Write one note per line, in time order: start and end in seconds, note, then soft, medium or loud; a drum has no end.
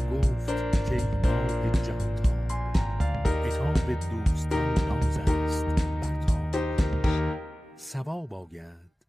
0.00 0.21 C2 medium
0.00 1.24 A#2 medium
0.00 0.48 D4 medium
0.00 0.48 A#4 medium
0.00 0.48 C5 medium
0.23 0.70 A#1 loud
0.23 kick loud
0.23 closed hi-hat medium
0.48 1.05 D4 medium
0.48 1.05 A#4 medium
0.48 1.05 C5 medium
0.48 closed hi-hat medium
0.73 0.97 G#1 medium
0.73 kick loud
0.73 snare medium
0.73 closed hi-hat medium
0.88 floor tom medium
0.98 1.22 G#1 medium
0.98 closed hi-hat medium
0.98 floor tom medium
1.13 floor tom medium
1.24 1.60 A#1 medium
1.24 1.95 A#2 medium
1.24 1.99 D4 medium
1.24 1.99 A#4 medium
1.24 1.99 C5 medium
1.24 kick loud
1.24 closed hi-hat medium
1.49 closed hi-hat medium
1.63 1.97 A#1 medium
1.74 kick loud
1.74 snare loud
1.74 closed hi-hat medium
2.00 2.23 G#1 medium
2.00 closed hi-hat medium
2.24 2.71 A#1 loud
2.24 kick loud
2.24 closed hi-hat medium
2.49 2.74 G#5 soft
2.49 2.74 C6 medium
2.49 closed hi-hat medium
2.74 2.98 G#1 medium
2.74 2.99 G5 medium
2.74 2.99 A#5 medium
2.74 kick loud
2.74 snare loud
2.74 closed hi-hat medium
3.00 3.24 D2 medium
3.00 3.48 D5 medium
3.00 3.48 F5 medium
3.00 closed hi-hat medium
3.00 floor tom medium
3.14 floor tom medium
3.25 3.62 D#2 loud
3.25 3.97 D#3 medium
3.25 4.00 D#4 medium
3.25 4.00 G4 medium
3.25 4.00 A#4 loud
3.25 kick medium
3.25 closed hi-hat medium
3.51 closed hi-hat medium
3.65 4.01 D#2 loud
3.75 kick loud
3.75 snare loud
3.75 closed hi-hat medium
4.01 4.24 F2 medium
4.01 closed hi-hat medium
4.26 4.73 D#2 loud
4.26 kick loud
4.26 closed hi-hat medium
4.51 5.08 D#4 medium
4.51 5.09 G4 medium
4.51 5.09 A#4 loud
4.51 closed hi-hat medium
4.76 5.00 D2 medium
4.76 kick loud
4.76 snare loud
4.76 closed hi-hat medium
4.91 floor tom medium
5.02 5.25 D2 medium
5.02 closed hi-hat medium
5.02 floor tom medium
5.16 floor tom medium
5.27 5.64 D#2 loud
5.27 5.99 D#3 medium
5.27 6.02 D#4 medium
5.27 6.02 G4 medium
5.27 6.02 A#4 medium
5.27 kick loud
5.27 closed hi-hat medium
5.52 closed hi-hat medium
5.67 6.00 D#2 loud
5.77 kick loud
5.77 snare loud
5.77 closed hi-hat medium
6.03 6.26 D2 medium
6.03 closed hi-hat medium
6.28 6.75 D#2 medium
6.28 kick loud
6.28 closed hi-hat medium
6.53 7.02 D#4 medium
6.53 6.78 G4 medium
6.53 6.79 C5 medium
6.53 closed hi-hat medium
6.78 7.02 D2 medium
6.78 7.02 G4 medium
6.78 7.02 A#4 medium
6.78 kick loud
6.78 snare loud
6.78 closed hi-hat medium
6.93 floor tom medium
7.04 7.27 D#2 medium
7.04 7.27 D#4 medium
7.04 7.27 G4 medium
7.04 7.27 A#4 loud
7.04 kick loud
7.04 crash medium